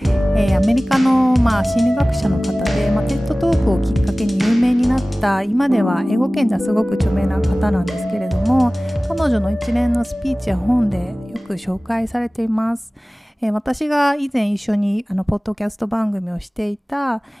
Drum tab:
HH |x-----------x---x---x---x-----------x---x---x---x-----------x-----x-----x-----------x-----------|x-----------x--x--x--x--x-----------x---x---x---------------------------------------------------|x-----------x-----------x-----------x---x---x---x---x---x---x-----------x-----------x-----------|------------------------------------------------------------------------------------------------|
SD |------------------------o-----------------------------------------------o-----------------------|------------------------o-----------------------------------------------------------------------|------------------------r-----------------------------------------------r-----------------------|------------------------r-----------------------------------------------r-----------------------|
BD |o-----------o-----------------------o-----------------o-----------------------------------------|o-----------o-----------------------------------------------------------------------------------|o-----------o-----------------------o-----------------o-----------------------------------------|o-----------o-----------------------------o-----------------o-----------------------o-----------|